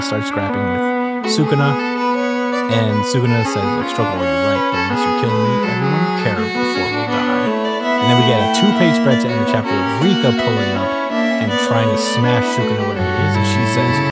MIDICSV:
0, 0, Header, 1, 5, 480
1, 0, Start_track
1, 0, Key_signature, 2, "minor"
1, 0, Tempo, 731707
1, 813, Time_signature, 4, 2, 24, 8
1, 6092, Tempo, 740741
1, 9212, End_track
2, 0, Start_track
2, 0, Title_t, "Violin"
2, 0, Program_c, 0, 40
2, 4662, Note_on_c, 0, 71, 82
2, 4768, Note_off_c, 0, 71, 0
2, 4776, Note_on_c, 0, 73, 84
2, 5016, Note_on_c, 0, 74, 78
2, 5026, Note_off_c, 0, 73, 0
2, 5131, Note_off_c, 0, 74, 0
2, 5135, Note_on_c, 0, 76, 87
2, 5245, Note_off_c, 0, 76, 0
2, 5249, Note_on_c, 0, 78, 82
2, 5484, Note_off_c, 0, 78, 0
2, 5497, Note_on_c, 0, 79, 79
2, 5605, Note_on_c, 0, 78, 92
2, 5615, Note_off_c, 0, 79, 0
2, 5728, Note_off_c, 0, 78, 0
2, 5736, Note_on_c, 0, 76, 85
2, 5969, Note_off_c, 0, 76, 0
2, 5973, Note_on_c, 0, 74, 80
2, 6020, Note_off_c, 0, 74, 0
2, 6085, Note_on_c, 0, 73, 80
2, 6321, Note_off_c, 0, 73, 0
2, 6327, Note_on_c, 0, 70, 84
2, 6564, Note_on_c, 0, 78, 84
2, 6574, Note_off_c, 0, 70, 0
2, 6797, Note_off_c, 0, 78, 0
2, 6801, Note_on_c, 0, 76, 76
2, 6850, Note_off_c, 0, 76, 0
2, 6923, Note_on_c, 0, 74, 78
2, 7042, Note_off_c, 0, 74, 0
2, 7046, Note_on_c, 0, 73, 80
2, 7278, Note_off_c, 0, 73, 0
2, 7281, Note_on_c, 0, 76, 81
2, 7518, Note_off_c, 0, 76, 0
2, 7525, Note_on_c, 0, 74, 86
2, 7642, Note_off_c, 0, 74, 0
2, 7645, Note_on_c, 0, 73, 80
2, 7878, Note_off_c, 0, 73, 0
2, 7881, Note_on_c, 0, 74, 73
2, 7999, Note_off_c, 0, 74, 0
2, 8003, Note_on_c, 0, 71, 78
2, 8478, Note_off_c, 0, 71, 0
2, 8481, Note_on_c, 0, 73, 68
2, 9212, Note_off_c, 0, 73, 0
2, 9212, End_track
3, 0, Start_track
3, 0, Title_t, "Violin"
3, 0, Program_c, 1, 40
3, 811, Note_on_c, 1, 66, 75
3, 860, Note_off_c, 1, 66, 0
3, 927, Note_on_c, 1, 68, 69
3, 1174, Note_on_c, 1, 69, 74
3, 1184, Note_off_c, 1, 68, 0
3, 1290, Note_off_c, 1, 69, 0
3, 1294, Note_on_c, 1, 71, 82
3, 1413, Note_off_c, 1, 71, 0
3, 1417, Note_on_c, 1, 73, 73
3, 1650, Note_off_c, 1, 73, 0
3, 1654, Note_on_c, 1, 74, 73
3, 1704, Note_off_c, 1, 74, 0
3, 1775, Note_on_c, 1, 73, 79
3, 1825, Note_off_c, 1, 73, 0
3, 1895, Note_on_c, 1, 71, 78
3, 2131, Note_off_c, 1, 71, 0
3, 2135, Note_on_c, 1, 69, 75
3, 2262, Note_on_c, 1, 68, 81
3, 2272, Note_off_c, 1, 69, 0
3, 2501, Note_off_c, 1, 68, 0
3, 2505, Note_on_c, 1, 65, 77
3, 2739, Note_off_c, 1, 65, 0
3, 2745, Note_on_c, 1, 73, 86
3, 2983, Note_on_c, 1, 71, 78
3, 2993, Note_off_c, 1, 73, 0
3, 3100, Note_off_c, 1, 71, 0
3, 3104, Note_on_c, 1, 69, 77
3, 3220, Note_off_c, 1, 69, 0
3, 3223, Note_on_c, 1, 68, 88
3, 3454, Note_off_c, 1, 68, 0
3, 3458, Note_on_c, 1, 71, 83
3, 3692, Note_on_c, 1, 69, 89
3, 3702, Note_off_c, 1, 71, 0
3, 3813, Note_off_c, 1, 69, 0
3, 3817, Note_on_c, 1, 68, 81
3, 4055, Note_on_c, 1, 69, 78
3, 4065, Note_off_c, 1, 68, 0
3, 4170, Note_off_c, 1, 69, 0
3, 4174, Note_on_c, 1, 66, 89
3, 4642, Note_off_c, 1, 66, 0
3, 4646, Note_on_c, 1, 62, 69
3, 4892, Note_on_c, 1, 64, 74
3, 4902, Note_off_c, 1, 62, 0
3, 6086, Note_off_c, 1, 64, 0
3, 6090, Note_on_c, 1, 66, 65
3, 6138, Note_off_c, 1, 66, 0
3, 6210, Note_on_c, 1, 64, 68
3, 6258, Note_off_c, 1, 64, 0
3, 6330, Note_on_c, 1, 66, 66
3, 6446, Note_off_c, 1, 66, 0
3, 6449, Note_on_c, 1, 67, 65
3, 6566, Note_on_c, 1, 66, 73
3, 6576, Note_off_c, 1, 67, 0
3, 7046, Note_on_c, 1, 64, 69
3, 7056, Note_off_c, 1, 66, 0
3, 7274, Note_off_c, 1, 64, 0
3, 7278, Note_on_c, 1, 62, 62
3, 7399, Note_on_c, 1, 61, 58
3, 7409, Note_off_c, 1, 62, 0
3, 7515, Note_off_c, 1, 61, 0
3, 7519, Note_on_c, 1, 59, 72
3, 8002, Note_on_c, 1, 62, 65
3, 8012, Note_off_c, 1, 59, 0
3, 8115, Note_off_c, 1, 62, 0
3, 8119, Note_on_c, 1, 64, 62
3, 8238, Note_on_c, 1, 66, 62
3, 8248, Note_off_c, 1, 64, 0
3, 8354, Note_off_c, 1, 66, 0
3, 8358, Note_on_c, 1, 67, 64
3, 8478, Note_off_c, 1, 67, 0
3, 8482, Note_on_c, 1, 69, 71
3, 9212, Note_off_c, 1, 69, 0
3, 9212, End_track
4, 0, Start_track
4, 0, Title_t, "Viola"
4, 0, Program_c, 2, 41
4, 0, Note_on_c, 2, 61, 68
4, 204, Note_on_c, 2, 62, 68
4, 214, Note_off_c, 2, 61, 0
4, 323, Note_on_c, 2, 59, 81
4, 333, Note_off_c, 2, 62, 0
4, 803, Note_off_c, 2, 59, 0
4, 807, Note_on_c, 2, 57, 68
4, 1047, Note_off_c, 2, 57, 0
4, 1053, Note_on_c, 2, 59, 73
4, 2239, Note_off_c, 2, 59, 0
4, 2260, Note_on_c, 2, 61, 69
4, 2309, Note_off_c, 2, 61, 0
4, 2379, Note_on_c, 2, 59, 64
4, 2496, Note_on_c, 2, 61, 60
4, 2506, Note_off_c, 2, 59, 0
4, 2607, Note_off_c, 2, 61, 0
4, 2611, Note_on_c, 2, 62, 65
4, 2728, Note_off_c, 2, 62, 0
4, 2732, Note_on_c, 2, 61, 77
4, 3213, Note_on_c, 2, 59, 69
4, 3222, Note_off_c, 2, 61, 0
4, 3449, Note_off_c, 2, 59, 0
4, 3453, Note_on_c, 2, 57, 70
4, 3573, Note_on_c, 2, 56, 64
4, 3582, Note_off_c, 2, 57, 0
4, 3696, Note_on_c, 2, 54, 75
4, 3706, Note_off_c, 2, 56, 0
4, 4172, Note_off_c, 2, 54, 0
4, 4176, Note_on_c, 2, 57, 71
4, 4224, Note_off_c, 2, 57, 0
4, 4297, Note_on_c, 2, 59, 68
4, 4413, Note_off_c, 2, 59, 0
4, 4424, Note_on_c, 2, 61, 61
4, 4470, Note_off_c, 2, 61, 0
4, 4535, Note_on_c, 2, 62, 70
4, 4647, Note_off_c, 2, 62, 0
4, 4651, Note_on_c, 2, 59, 74
4, 4893, Note_on_c, 2, 57, 69
4, 4903, Note_off_c, 2, 59, 0
4, 5128, Note_off_c, 2, 57, 0
4, 5132, Note_on_c, 2, 59, 69
4, 5369, Note_on_c, 2, 57, 72
4, 5379, Note_off_c, 2, 59, 0
4, 5614, Note_on_c, 2, 58, 72
4, 5623, Note_off_c, 2, 57, 0
4, 6094, Note_off_c, 2, 58, 0
4, 6097, Note_on_c, 2, 59, 73
4, 6327, Note_off_c, 2, 59, 0
4, 6332, Note_on_c, 2, 61, 68
4, 6564, Note_off_c, 2, 61, 0
4, 6570, Note_on_c, 2, 58, 72
4, 6805, Note_on_c, 2, 59, 65
4, 6815, Note_off_c, 2, 58, 0
4, 7041, Note_on_c, 2, 61, 65
4, 7051, Note_off_c, 2, 59, 0
4, 7277, Note_off_c, 2, 61, 0
4, 7281, Note_on_c, 2, 58, 66
4, 7518, Note_off_c, 2, 58, 0
4, 7521, Note_on_c, 2, 59, 70
4, 7762, Note_on_c, 2, 57, 66
4, 7772, Note_off_c, 2, 59, 0
4, 8001, Note_off_c, 2, 57, 0
4, 8005, Note_on_c, 2, 59, 69
4, 8233, Note_off_c, 2, 59, 0
4, 8236, Note_on_c, 2, 57, 57
4, 8474, Note_off_c, 2, 57, 0
4, 8478, Note_on_c, 2, 66, 70
4, 8721, Note_on_c, 2, 64, 65
4, 8731, Note_off_c, 2, 66, 0
4, 9212, Note_off_c, 2, 64, 0
4, 9212, End_track
5, 0, Start_track
5, 0, Title_t, "Cello"
5, 0, Program_c, 3, 42
5, 8483, Note_on_c, 3, 42, 69
5, 8533, Note_off_c, 3, 42, 0
5, 8610, Note_on_c, 3, 43, 66
5, 8848, Note_on_c, 3, 45, 62
5, 8858, Note_off_c, 3, 43, 0
5, 8973, Note_on_c, 3, 47, 67
5, 8982, Note_off_c, 3, 45, 0
5, 9093, Note_on_c, 3, 49, 70
5, 9103, Note_off_c, 3, 47, 0
5, 9212, Note_off_c, 3, 49, 0
5, 9212, End_track
0, 0, End_of_file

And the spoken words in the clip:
starts scrapping with Sukuna. And Sukuna says, "Like, struggle all you like, but unless you kill me, everyone you care before will die." And then we get a two-page spread to end the chapter of Rika pulling up and trying to smash Sukuna where he is, and she says,